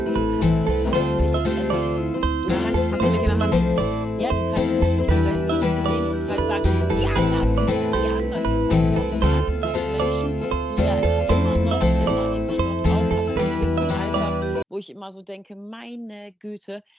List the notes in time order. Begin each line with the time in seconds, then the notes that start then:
Already playing: G4
0.06 A3 C4 E4 B4
0.15 A1 A4 B4
0.41 B1 A2 E3 A3 C4 E4 A4 B4, tambourine
0.67 C2 A3 C4 E4 A4 B4
0.84 A3 C4 E4 B4
0.93 D2 D3 A3 C4 F4 C5
1.19 D2
1.34 C4 F4 C5 E5
1.45 D3 A3 C4 F4 G4 C5, tambourine
1.70 A3 C4 F4 C5 D5
1.98 E4
2.14 C4 C5
2.23 D2 C5
2.48 E2 D3 A3 C4 F4 C5, tambourine
2.74 E2 A3 C4 F4 A4 C5
2.91 C4 F4 C5
3.00 F2 F3 A3 C4 E4 A4 C5
3.17 C4 E4 C5
3.26 F2
3.41 C4 E4 C5 E5
3.52 C2 F3 A3 C4 E4 C5, tambourine
3.78 A1 A3 C4 E4 C5 D5
4.19 C4 E4 C5
4.30 F2 C5
4.56 E2 F3 A3 C4 E4 C5, tambourine
4.82 F2 A3 C4 E4 A4 C5
4.98 C4 E4 C5
5.08 E2 E3 G3 D4 E4 G4 B4
5.35 E2
5.49 D4 E4 B4 E5
5.60 E3 G3 D4 E4 B4, tambourine
5.86 G3 D4 E4 B4 D5
6.13 G4
6.28 D4 E4 B4
6.38 E2 A4 B4
6.61 F2 E3 G3 D4 F#4, tambourine
6.65 E4 G4 B4
6.80 D4 E4 B4
6.89 G1 G3 D4 E4 A4 B4
7.05 D4 E4 B4
7.16 A1 A2 E3 A3 C4 E4 B4
7.42 A1
7.58 A3 C4 E4 B4 D5
7.67 E2 A2 E3 A3 C4 E4 A4 B4, tambourine
7.93 C2 A3 C4 E4 A4 B4 C5
8.20 B4
8.35 A3 C4 E4 B4
8.45 A1 B4
8.70 B1 A2 E3 A3 C4 E4 B4, tambourine
8.96 C2 A3 C4 E4 A4 B4
9.11 A3 C4 E4 B4
9.21 D2 D3 A3 C4 F4 A4 C5
9.37 C4 F4 A4
9.47 D2
9.63 C4 F4 A4 E5
9.74 D3 A3 C4 F4 A4, tambourine
9.99 A3 C4 F4 A4 D5
10.41 C4 F4 A4
10.51 D2 C5
10.77 E2 D3 A3 C4 F4 A4 D5, tambourine
11.02 E2 A3 C4 F4 A4
11.18 C4 F4 A4
11.28 F2 F3 A3 C4 E4 A4 C5
11.55 F2
11.71 C4 E4 A4 E5
11.80 C2 F3 A3 C4 E4 A4 C5, tambourine
12.07 A1 A3 C4 E4 A4 D5
12.49 C4 E4 A4
12.58 F2 C5
12.84 E2 F3 A3 C4 E4 A4, tambourine
13.10 F2 A3 C4 E4 A4
13.27 C4 E4 A4
13.36 E2 E3 G3 D4 E4 B4
13.62 E2
13.78 E4 B4 E5
13.82 D4
13.89 E3 G3 D4 E4 B4, tambourine
14.14 G3 D4 E4 B4 D5
14.42 G4
14.55 D4 E4 B4